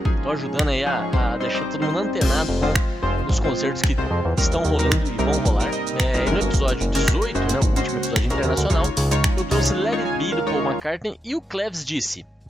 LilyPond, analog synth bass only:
\new Staff \with { instrumentName = "Analog synth bass" } { \clef bass \time 4/4 \key f \minor \tempo 4 = 111 r1 | f,,8 f,,8. r16 f,,8 aes,,8 r8. c,16 f,16 e,16 | ees,8 ees,8. r16 c,8 bes,,8 r8. bes,,16 ges,,16 g,,16 | ges,,8 ges,,8. r16 ges,,8 aes,,8 r8. c,16 ees,16 d,16 |
des,8 des,8. r16 c,8 r2 | }